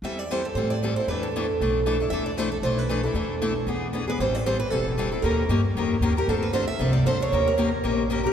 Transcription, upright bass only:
X:1
M:4/4
L:1/8
Q:"Swing" 1/4=231
K:Am
V:1 name="Upright bass" clef=bass
E,,4 A,,4 | E,,4 B,,,4 | E,,4 B,,,4 | E,,4 E,,4 |
A,,,4 E,,,4 | ^D,,2 G,,2 ^E,,2 D,,2 | D,,4 C,,2 D,,2 | ^D,,4 ^A,,,4 |]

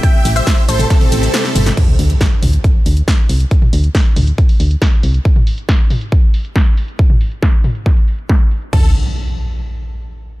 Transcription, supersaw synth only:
X:1
M:4/4
L:1/16
Q:1/4=138
K:Cmix
V:1 name="Supersaw synth"
[eg]3 [ce]3 [Ac]2 [CA]6- [CA] z | z16 | z16 | z16 |
z16 | A2 z12 z2 |]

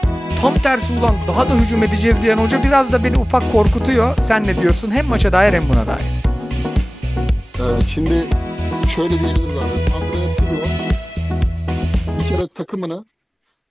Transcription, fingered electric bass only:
X:1
M:4/4
L:1/16
Q:"Swing 16ths" 1/4=116
K:Elyd
V:1 name="Fingered electric bass" clef=bass
E,, z E,, z3 E,,4 z E,,2 z E,, z | E,, z E,, z3 E,,4 z E,,2 z E,, z | B,,, z B,,, z3 B,,,4 z B,,,2 z B,,, z | B,,, z B,,, z3 B,,,2 F,,, z F,,,4 B,,, z |
E,, z E,, z3 E,,4 z E,,2 z E,, z | E,, z E,, z3 E,,4 z E,,2 z E,, z |]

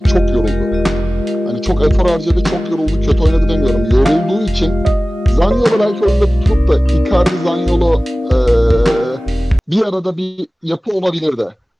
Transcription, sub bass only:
X:1
M:4/4
L:1/16
Q:"Swing 16ths" 1/4=75
K:Cphr
V:1 name="Sub bass" clef=bass
F,,,3 E,,, F,,,2 z2 G,,,2 z4 G,,, z | F,,,3 G,,, z2 F,,,2 z2 F,,,2 z2 =B,,,2 | C,,3 B,,, z2 =A,,,2 z2 B,,,2 z2 =E,,,2 |]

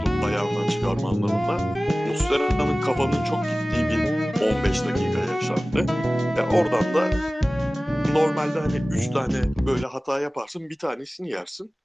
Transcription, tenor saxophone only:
X:1
M:4/4
L:1/16
Q:1/4=98
K:Ebm
V:1 name="Tenor saxophone"
G2 A4 z2 F3 A3 G2- | G3 F3 E6 C4 | A2 G2 z2 _F4 E6 | ^C2 =D8 z6 |]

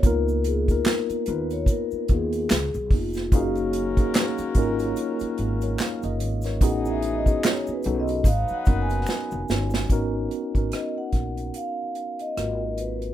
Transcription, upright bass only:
X:1
M:4/4
L:1/16
Q:"Swing 16ths" 1/4=73
K:G#dor
V:1 name="Upright bass" clef=bass
C,,4 z2 D,,2 z2 D,,2 C,, B,,, E,,,2 | F,,,4 z2 G,,,2 z2 G,,,2 z F,,, G,,,2 | =A,,,4 z2 B,,,2 G,,, z F,,,2 z E,,, =G,,,2 | G,,,2 z G,,, z2 A,,,2 z4 G,,,4 |]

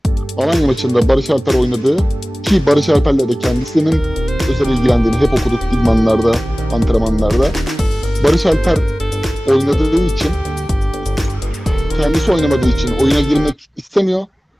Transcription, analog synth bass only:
X:1
M:4/4
L:1/16
Q:1/4=124
K:Gm
V:1 name="Analog synth bass" clef=bass
z16 | z16 | E,,,2 E,,,2 E,,,2 E,,,2 E,,,2 E,,, E,,, E,,, z E,,,2 | E,,, z E,,,2 B,,,2 B,,,2 E,,,2 E,,, E,,, E,,,2 E,,, z |
G,,,2 G,,,2 G,,,2 G,,,2 G,,,2 G,,, G,,, G,,, z G,,,2 | G,,, z G,,,2 D,,2 D,,2 G,,,2 G,,, G,,, G,,,2 G,,, z | E,,,2 E,,,2 E,,,2 E,,,2 E,,,2 E,,, E,,, E,,, z E,,,2 |]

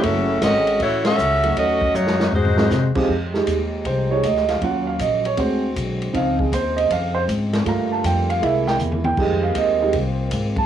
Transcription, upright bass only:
X:1
M:4/4
L:1/8
Q:"Swing" 1/4=158
K:F#dor
V:1 name="Upright bass" clef=bass
F,,,2 G,,,2 A,,,2 C,,2 | D,,2 F,,2 G,,2 ^B,, z | [K:Fm] F,,2 E,,2 C,,2 =D,,2 | E,,2 B,,,2 =D,,2 =B,,,2 |
D,,2 E,,2 F,,2 A,,2 | G,,2 F,,2 C,,2 =E,,2 | F,,2 E,,2 C,,2 A,,,2 |]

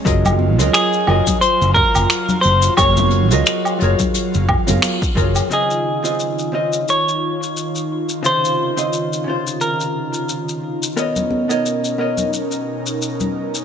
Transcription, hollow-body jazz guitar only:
X:1
M:4/4
L:1/16
Q:"Swing 16ths" 1/4=88
K:Db
V:1 name="Hollow-body jazz guitar"
[G,FABe]3 [G,FABe]3 [G,FABe]2 z8 | [G,FABd]3 [G,FABe]3 [G,FABd]4- [G,FABd] [G,FABf]2 z [G,FABd]2 | [D,CFe]3 [D,CFe]3 [D,CFe]2 z8 | [C,D,Fc]3 [D,CFe]3 [C,D,Fc]8- [C,D,Fc]2 |
[_CBde]3 [CBde]3 [CBde]2 z8 |]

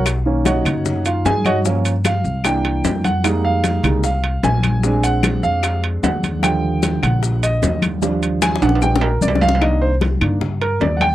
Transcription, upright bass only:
X:1
M:4/4
L:1/8
Q:1/4=151
K:Eb
V:1 name="Upright bass" clef=bass
_C,,3 ^F,,3 G,,2- | G,,3 C,,3 F,,2- | F,,3 C,,3 B,,,2- | B,,,3 F,,3 E,,2- |
E,,3 B,,,3 E,,2- | E,,3 B,,,3 C,,2- | [K:Cm] C,,3 G,,3 E,,2 |]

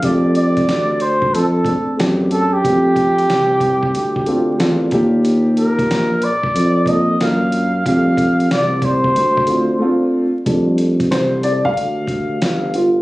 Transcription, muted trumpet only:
X:1
M:4/4
L:1/16
Q:"Swing 16ths" 1/4=92
K:Fmix
V:1 name="Muted trumpet"
d2 d4 c2 A4 z2 A G- | G12- G2 z2 | z2 B4 d4 e2 f4 | f4 d2 c8 z2 |
z16 |]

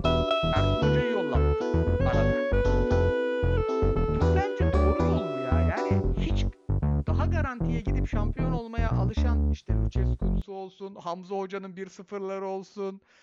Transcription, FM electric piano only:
X:1
M:4/4
L:1/8
Q:1/4=115
K:Em
V:1 name="FM electric piano"
[DFGB] z [DFGB] [B,EFA]2 z [B,EFA] z | [B,DFA] z [B,DFA] [CEGA]2 z [CEGA] z | [DFGB] z [DFG^c] [DFGB]2 z [DFGB] z | z8 |
z8 |]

